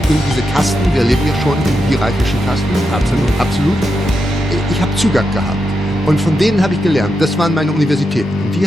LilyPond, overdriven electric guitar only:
\new Staff \with { instrumentName = "Overdriven electric guitar" } { \clef bass \time 4/4 \key g \minor \tempo 4 = 111 <g, d g bes d' g'>2 <g, d g bes d' g'>2 | <g, d g bes d' g'>2 <g, d g bes d' g'>4. <g, d g bes d' g'>8~ | <g, d g bes d' g'>1~ | <g, d g bes d' g'>1 | }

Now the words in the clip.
in diese Kasten. Wir leben ja schon in hierarchischen Kasten. Absolut, ja. Absolut. Ich habe Zugang gehabt. Und von denen habe ich gelernt. Das waren meine Universitäten. Und die